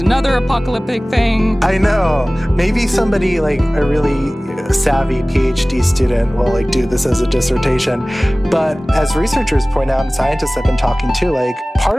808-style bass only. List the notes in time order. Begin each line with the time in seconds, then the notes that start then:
0.06 F1
1.17 F1
1.83 E1
2.49 E1
3.59 E1
4.70 E1
5.36 F1
5.80 F2
5.91 F1
6.02 F1
7.12 F1
8.22 F1
8.89 E1
9.55 E1
10.65 E1
11.76 E1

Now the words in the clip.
another apocalyptic thing. I know. Maybe somebody like a really savvy PhD student will like do this as a dissertation. But as researchers point out and scientists have been talking to, like part